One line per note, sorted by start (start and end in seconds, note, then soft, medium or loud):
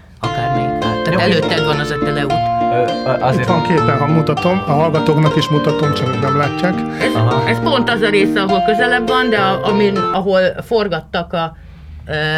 0.24 0.81 D3 medium
0.24 0.79 F4 medium
0.54 0.83 A3 soft
0.54 0.83 D4 soft
0.54 0.83 F4 soft
0.82 1.31 A3 soft
0.82 1.31 D4 soft
0.82 1.31 F4 soft
0.82 1.42 C5 medium
1.14 1.70 A2 medium
1.42 1.90 A3 soft
1.42 1.90 D4 soft
1.42 1.90 F4 soft
1.42 1.48 A#4 medium
1.49 1.56 A4 medium
1.57 1.71 A#4 medium
1.72 2.29 D3 medium
1.72 2.14 A4 medium
2.01 2.25 A3 soft
2.01 2.25 D4 soft
2.01 2.25 F4 medium
2.30 2.88 A#2 medium
2.30 2.91 F4 medium
2.60 2.90 A#3 soft
2.60 2.89 D4 soft
2.60 2.90 F4 soft
2.88 3.37 A#3 soft
2.88 3.37 D4 soft
2.88 3.38 F4 soft
2.88 3.47 C5 medium
3.20 3.77 F2 medium
3.48 3.96 A#3 soft
3.48 3.96 D4 soft
3.48 3.97 F4 soft
3.48 3.77 A#4 medium
3.77 4.36 A#2 medium
3.77 4.19 A4 medium
4.08 4.32 A#3 soft
4.08 4.32 D4 soft
4.08 4.32 F4 soft
4.37 4.95 G2 medium
4.37 4.98 G4 medium
4.67 4.95 G3 soft
4.67 4.95 A#3 soft
4.67 4.96 D4 soft
4.95 5.43 G3 soft
4.95 5.44 A#3 soft
4.95 5.44 D4 soft
4.95 5.23 A#4 medium
5.26 5.83 D3 medium
5.26 5.30 C5 medium
5.31 5.39 A#4 medium
5.39 5.69 C5 medium
5.55 6.02 G3 soft
5.55 6.02 A#3 soft
5.55 6.03 D4 soft
5.69 5.82 A#4 medium
5.83 6.41 G2 medium
5.83 5.91 A4 medium
5.92 5.98 A4 medium
5.99 6.05 A4 medium
6.06 6.12 A4 medium
6.13 6.37 G3 soft
6.13 6.37 A#3 soft
6.13 6.37 D4 soft
6.13 6.21 A4 medium
6.22 6.26 A4 medium
6.27 6.36 A4 medium
6.43 7.01 D#3 medium
6.43 7.04 G4 medium
6.72 7.01 A#3 soft
6.72 7.01 D#4 soft
6.72 7.02 G4 soft
7.01 7.50 A#3 soft
7.01 7.50 D#4 soft
7.01 7.50 G4 soft
7.01 7.31 C5 medium
7.31 7.89 A#2 medium
7.31 8.16 A#4 medium
7.62 8.09 A#3 soft
7.62 8.09 D#4 soft
7.62 8.09 G4 soft
7.91 8.48 D#3 medium
8.20 8.44 A#3 soft
8.20 8.44 D#4 soft
8.20 8.44 G4 soft
8.49 9.07 F3 medium
8.49 9.10 F4 medium
8.78 9.06 C4 soft
8.78 9.07 F4 soft
8.78 9.07 A4 soft
9.07 9.55 C4 soft
9.07 9.56 F4 soft
9.07 9.56 A4 soft
9.07 9.63 C5 medium
9.37 9.95 C3 medium
9.67 10.14 C4 soft
9.67 10.14 F4 soft
9.67 10.14 A4 soft
9.67 9.95 A#4 medium
9.96 10.14 F3 medium
9.96 10.14 A4 medium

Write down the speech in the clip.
akármelyik áll. Tehát Jó, előtted én... van az a teleút. Ö, Itt van képen, ha mutatom, a hallgatóknak is mutatom, csak ők nem látják. Ez, ez pont az a része, ahol közelebb van, de a, amin, ahol forgattak a